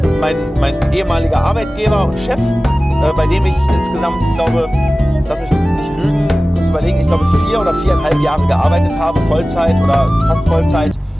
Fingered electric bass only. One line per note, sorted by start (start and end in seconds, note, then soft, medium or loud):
0.00 0.12 E1 medium
0.56 0.66 B1 medium
0.82 0.92 C#2 medium
1.08 1.29 E1 medium
1.34 1.55 E1 medium
1.86 2.07 C#2 medium
2.38 2.59 A#2 medium
2.64 3.07 C#2 medium
3.16 3.43 G#1 medium
3.43 3.53 C#2 medium
3.56 3.77 C#2 medium
4.20 4.31 G#1 medium
4.47 4.57 A#2 medium
4.73 4.94 C#2 medium
4.99 5.21 C#2 medium
5.51 5.73 F2 medium
6.04 6.25 D3 medium
6.29 6.72 F2 medium
6.81 7.08 C2 medium
7.08 7.18 F2 medium
7.21 7.42 F2 medium
7.86 7.96 C2 medium
8.12 8.22 D3 medium
8.38 8.59 F2 medium
8.64 8.85 F2 loud
9.16 9.37 A1 medium
9.68 9.89 F#2 medium
9.94 10.36 A1 loud
10.46 10.72 E2 loud
10.72 10.83 A1 medium
10.85 10.91 F#2 medium